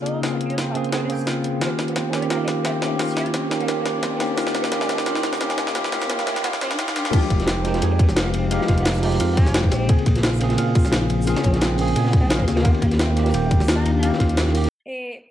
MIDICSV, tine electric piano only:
0, 0, Header, 1, 2, 480
1, 0, Start_track
1, 0, Key_signature, -4, "minor"
1, 0, Tempo, 344828
1, 327, Time_signature, 4, 2, 24, 8
1, 20446, End_track
2, 0, Start_track
2, 0, Title_t, "Tine electric piano"
2, 0, Program_c, 0, 4
2, 0, Control_c, 0, 64, 127
2, 0, Note_on_c, 0, 49, 80
2, 0, Note_on_c, 0, 58, 69
2, 0, Note_on_c, 0, 60, 71
2, 0, Note_on_c, 0, 68, 86
2, 276, Note_off_c, 0, 49, 0
2, 293, Note_on_c, 0, 49, 74
2, 295, Note_off_c, 0, 58, 0
2, 306, Note_off_c, 0, 60, 0
2, 316, Note_on_c, 0, 58, 64
2, 318, Note_off_c, 0, 68, 0
2, 340, Note_on_c, 0, 60, 66
2, 364, Note_on_c, 0, 68, 77
2, 1004, Note_off_c, 0, 49, 0
2, 1015, Note_off_c, 0, 58, 0
2, 1027, Note_off_c, 0, 60, 0
2, 1029, Note_on_c, 0, 49, 82
2, 1039, Note_off_c, 0, 68, 0
2, 1042, Note_on_c, 0, 58, 70
2, 1053, Note_on_c, 0, 60, 72
2, 1065, Note_on_c, 0, 68, 86
2, 1476, Note_off_c, 0, 49, 0
2, 1493, Note_on_c, 0, 49, 78
2, 1500, Note_off_c, 0, 58, 0
2, 1508, Note_off_c, 0, 60, 0
2, 1514, Note_off_c, 0, 68, 0
2, 1516, Note_on_c, 0, 58, 69
2, 1539, Note_on_c, 0, 60, 70
2, 1563, Note_on_c, 0, 79, 87
2, 2204, Note_off_c, 0, 49, 0
2, 2213, Note_on_c, 0, 51, 64
2, 2215, Note_off_c, 0, 58, 0
2, 2227, Note_off_c, 0, 60, 0
2, 2237, Note_on_c, 0, 58, 57
2, 2239, Note_off_c, 0, 79, 0
2, 2260, Note_on_c, 0, 61, 59
2, 2263, Control_c, 0, 64, 0
2, 2285, Note_on_c, 0, 67, 74
2, 2491, Control_c, 0, 64, 127
2, 2914, Note_off_c, 0, 51, 0
2, 2930, Note_on_c, 0, 51, 73
2, 2936, Note_off_c, 0, 58, 0
2, 2947, Note_off_c, 0, 61, 0
2, 2954, Note_on_c, 0, 58, 65
2, 2960, Note_off_c, 0, 67, 0
2, 2978, Note_on_c, 0, 61, 67
2, 3001, Note_on_c, 0, 67, 86
2, 3156, Note_off_c, 0, 51, 0
2, 3173, Note_on_c, 0, 51, 66
2, 3180, Note_off_c, 0, 58, 0
2, 3195, Note_off_c, 0, 61, 0
2, 3197, Note_on_c, 0, 58, 59
2, 3206, Note_off_c, 0, 67, 0
2, 3243, Note_on_c, 0, 67, 71
2, 3878, Note_off_c, 0, 51, 0
2, 3895, Note_on_c, 0, 51, 71
2, 3896, Note_off_c, 0, 58, 0
2, 3917, Note_on_c, 0, 58, 69
2, 3919, Note_off_c, 0, 67, 0
2, 3940, Note_on_c, 0, 61, 67
2, 3963, Note_on_c, 0, 67, 82
2, 4117, Note_off_c, 0, 51, 0
2, 4134, Note_on_c, 0, 51, 65
2, 4141, Note_off_c, 0, 58, 0
2, 4156, Note_off_c, 0, 61, 0
2, 4158, Note_on_c, 0, 58, 60
2, 4168, Note_off_c, 0, 67, 0
2, 4204, Note_on_c, 0, 67, 76
2, 4834, Note_off_c, 0, 51, 0
2, 4851, Note_on_c, 0, 51, 77
2, 4856, Note_off_c, 0, 58, 0
2, 4876, Note_on_c, 0, 58, 67
2, 4879, Note_off_c, 0, 67, 0
2, 4898, Note_on_c, 0, 61, 70
2, 4922, Note_on_c, 0, 67, 89
2, 5075, Note_off_c, 0, 51, 0
2, 5091, Note_on_c, 0, 51, 65
2, 5099, Note_off_c, 0, 58, 0
2, 5115, Note_off_c, 0, 61, 0
2, 5115, Note_on_c, 0, 58, 64
2, 5127, Note_off_c, 0, 67, 0
2, 5161, Note_on_c, 0, 67, 74
2, 5794, Note_off_c, 0, 51, 0
2, 5810, Note_on_c, 0, 51, 75
2, 5815, Note_off_c, 0, 58, 0
2, 5834, Note_on_c, 0, 58, 70
2, 5838, Note_off_c, 0, 67, 0
2, 5857, Note_on_c, 0, 61, 73
2, 5881, Note_on_c, 0, 67, 85
2, 6035, Note_off_c, 0, 51, 0
2, 6051, Note_on_c, 0, 51, 73
2, 6058, Note_off_c, 0, 58, 0
2, 6075, Note_off_c, 0, 61, 0
2, 6075, Note_on_c, 0, 58, 64
2, 6087, Note_off_c, 0, 67, 0
2, 6098, Note_on_c, 0, 61, 66
2, 6102, Control_c, 0, 64, 0
2, 6122, Note_on_c, 0, 67, 80
2, 6382, Control_c, 0, 64, 127
2, 6514, Note_off_c, 0, 51, 0
2, 6531, Note_on_c, 0, 51, 77
2, 6538, Note_off_c, 0, 58, 0
2, 6555, Note_off_c, 0, 61, 0
2, 6555, Note_on_c, 0, 58, 71
2, 6567, Note_off_c, 0, 67, 0
2, 6578, Note_on_c, 0, 61, 68
2, 6602, Note_on_c, 0, 67, 83
2, 6993, Note_off_c, 0, 51, 0
2, 7010, Note_on_c, 0, 51, 71
2, 7016, Note_off_c, 0, 58, 0
2, 7033, Note_on_c, 0, 58, 64
2, 7035, Note_off_c, 0, 61, 0
2, 7047, Note_off_c, 0, 67, 0
2, 7057, Note_on_c, 0, 61, 64
2, 7079, Note_on_c, 0, 67, 79
2, 7474, Note_off_c, 0, 51, 0
2, 7491, Note_on_c, 0, 51, 76
2, 7498, Note_off_c, 0, 58, 0
2, 7514, Note_off_c, 0, 61, 0
2, 7515, Note_on_c, 0, 58, 67
2, 7526, Note_off_c, 0, 67, 0
2, 7537, Note_on_c, 0, 61, 67
2, 7561, Note_on_c, 0, 67, 82
2, 7955, Note_off_c, 0, 51, 0
2, 7972, Note_on_c, 0, 51, 71
2, 7979, Note_off_c, 0, 58, 0
2, 7994, Note_off_c, 0, 61, 0
2, 7996, Note_on_c, 0, 58, 66
2, 8006, Note_off_c, 0, 67, 0
2, 8020, Note_on_c, 0, 61, 68
2, 8044, Note_on_c, 0, 67, 85
2, 8194, Note_off_c, 0, 51, 0
2, 8210, Note_on_c, 0, 51, 77
2, 8218, Note_off_c, 0, 58, 0
2, 8235, Note_on_c, 0, 58, 70
2, 8236, Note_off_c, 0, 61, 0
2, 8248, Note_off_c, 0, 67, 0
2, 8257, Note_on_c, 0, 61, 70
2, 8282, Note_on_c, 0, 67, 86
2, 8434, Note_off_c, 0, 51, 0
2, 8451, Note_on_c, 0, 51, 80
2, 8458, Note_off_c, 0, 58, 0
2, 8474, Note_off_c, 0, 61, 0
2, 8475, Note_on_c, 0, 58, 69
2, 8487, Note_off_c, 0, 67, 0
2, 8498, Note_on_c, 0, 61, 73
2, 8522, Note_on_c, 0, 67, 82
2, 8674, Note_off_c, 0, 51, 0
2, 8690, Note_on_c, 0, 51, 78
2, 8697, Note_off_c, 0, 58, 0
2, 8713, Note_on_c, 0, 58, 68
2, 8715, Note_off_c, 0, 61, 0
2, 8727, Note_off_c, 0, 67, 0
2, 8738, Note_on_c, 0, 61, 68
2, 8761, Note_on_c, 0, 67, 85
2, 8914, Note_off_c, 0, 51, 0
2, 8931, Note_on_c, 0, 51, 75
2, 8937, Note_off_c, 0, 58, 0
2, 8954, Note_on_c, 0, 58, 68
2, 8955, Note_off_c, 0, 61, 0
2, 8966, Note_off_c, 0, 67, 0
2, 8977, Note_on_c, 0, 61, 64
2, 9001, Note_on_c, 0, 67, 78
2, 9151, Note_off_c, 0, 51, 0
2, 9168, Note_on_c, 0, 51, 77
2, 9176, Note_off_c, 0, 58, 0
2, 9192, Note_on_c, 0, 58, 70
2, 9195, Note_off_c, 0, 61, 0
2, 9207, Note_off_c, 0, 67, 0
2, 9215, Note_on_c, 0, 61, 70
2, 9239, Note_on_c, 0, 67, 86
2, 9394, Note_off_c, 0, 51, 0
2, 9411, Note_on_c, 0, 51, 75
2, 9418, Note_off_c, 0, 58, 0
2, 9434, Note_off_c, 0, 61, 0
2, 9434, Note_on_c, 0, 58, 70
2, 9445, Note_off_c, 0, 67, 0
2, 9458, Note_on_c, 0, 61, 66
2, 9480, Note_on_c, 0, 67, 84
2, 9636, Note_off_c, 0, 51, 0
2, 9653, Note_on_c, 0, 51, 77
2, 9659, Note_off_c, 0, 58, 0
2, 9675, Note_off_c, 0, 61, 0
2, 9675, Note_on_c, 0, 58, 71
2, 9686, Note_off_c, 0, 67, 0
2, 9700, Note_on_c, 0, 61, 73
2, 9722, Note_on_c, 0, 67, 86
2, 9892, Note_off_c, 0, 51, 0
2, 9895, Note_on_c, 0, 53, 76
2, 9904, Note_off_c, 0, 58, 0
2, 9916, Note_off_c, 0, 61, 0
2, 9917, Note_on_c, 0, 56, 67
2, 9927, Note_off_c, 0, 67, 0
2, 9941, Note_on_c, 0, 63, 65
2, 9949, Control_c, 0, 64, 0
2, 9965, Note_on_c, 0, 67, 83
2, 10229, Control_c, 0, 64, 127
2, 10597, Note_off_c, 0, 53, 0
2, 10614, Note_on_c, 0, 53, 86
2, 10616, Note_off_c, 0, 56, 0
2, 10628, Note_off_c, 0, 63, 0
2, 10638, Note_on_c, 0, 56, 75
2, 10640, Note_off_c, 0, 67, 0
2, 10662, Note_on_c, 0, 63, 74
2, 10686, Note_on_c, 0, 79, 84
2, 11796, Note_off_c, 0, 53, 0
2, 11812, Note_on_c, 0, 53, 71
2, 11816, Note_off_c, 0, 56, 0
2, 11828, Note_off_c, 0, 63, 0
2, 11835, Note_on_c, 0, 56, 70
2, 11840, Note_off_c, 0, 79, 0
2, 11859, Note_on_c, 0, 63, 67
2, 11883, Note_on_c, 0, 67, 80
2, 12516, Note_off_c, 0, 53, 0
2, 12533, Note_on_c, 0, 53, 84
2, 12535, Note_off_c, 0, 56, 0
2, 12547, Note_off_c, 0, 63, 0
2, 12555, Note_on_c, 0, 56, 74
2, 12558, Note_off_c, 0, 67, 0
2, 12579, Note_on_c, 0, 63, 75
2, 12602, Note_on_c, 0, 67, 90
2, 13723, Note_off_c, 0, 53, 0
2, 13732, Note_on_c, 0, 49, 75
2, 13734, Note_off_c, 0, 56, 0
2, 13746, Note_off_c, 0, 63, 0
2, 13756, Note_on_c, 0, 58, 66
2, 13758, Note_off_c, 0, 67, 0
2, 13779, Note_on_c, 0, 60, 68
2, 13785, Control_c, 0, 64, 0
2, 13802, Note_on_c, 0, 68, 84
2, 14034, Control_c, 0, 64, 127
2, 14436, Note_off_c, 0, 49, 0
2, 14453, Note_on_c, 0, 49, 84
2, 14455, Note_off_c, 0, 58, 0
2, 14466, Note_off_c, 0, 60, 0
2, 14476, Note_on_c, 0, 58, 71
2, 14478, Note_off_c, 0, 68, 0
2, 14499, Note_on_c, 0, 60, 74
2, 14522, Note_on_c, 0, 68, 91
2, 15635, Note_off_c, 0, 49, 0
2, 15652, Note_on_c, 0, 49, 75
2, 15655, Note_off_c, 0, 58, 0
2, 15667, Note_off_c, 0, 60, 0
2, 15677, Note_on_c, 0, 58, 65
2, 15678, Note_off_c, 0, 68, 0
2, 15699, Note_on_c, 0, 60, 63
2, 15723, Note_on_c, 0, 68, 82
2, 16356, Note_off_c, 0, 49, 0
2, 16372, Note_on_c, 0, 49, 82
2, 16375, Note_off_c, 0, 58, 0
2, 16387, Note_off_c, 0, 60, 0
2, 16396, Note_on_c, 0, 58, 75
2, 16398, Note_off_c, 0, 68, 0
2, 16420, Note_on_c, 0, 60, 78
2, 16444, Note_on_c, 0, 68, 94
2, 17563, Note_off_c, 0, 49, 0
2, 17571, Note_on_c, 0, 51, 76
2, 17575, Note_off_c, 0, 58, 0
2, 17587, Note_off_c, 0, 60, 0
2, 17594, Note_on_c, 0, 58, 66
2, 17599, Note_off_c, 0, 68, 0
2, 17618, Note_on_c, 0, 61, 65
2, 17623, Control_c, 0, 64, 0
2, 17642, Note_on_c, 0, 67, 82
2, 17844, Control_c, 0, 64, 127
2, 18275, Note_off_c, 0, 51, 0
2, 18292, Note_on_c, 0, 51, 81
2, 18294, Note_off_c, 0, 58, 0
2, 18306, Note_off_c, 0, 61, 0
2, 18316, Note_on_c, 0, 58, 79
2, 18318, Note_off_c, 0, 67, 0
2, 18363, Note_on_c, 0, 67, 88
2, 19474, Note_off_c, 0, 51, 0
2, 19491, Note_on_c, 0, 51, 73
2, 19495, Note_off_c, 0, 58, 0
2, 19514, Note_on_c, 0, 58, 65
2, 19518, Note_off_c, 0, 67, 0
2, 19538, Note_on_c, 0, 61, 67
2, 19562, Note_on_c, 0, 67, 78
2, 20196, Note_off_c, 0, 51, 0
2, 20213, Note_on_c, 0, 51, 81
2, 20214, Note_off_c, 0, 58, 0
2, 20226, Note_off_c, 0, 61, 0
2, 20237, Note_on_c, 0, 58, 71
2, 20238, Note_off_c, 0, 67, 0
2, 20283, Note_on_c, 0, 67, 94
2, 20446, Note_off_c, 0, 51, 0
2, 20446, Note_off_c, 0, 58, 0
2, 20446, Note_off_c, 0, 67, 0
2, 20446, End_track
0, 0, End_of_file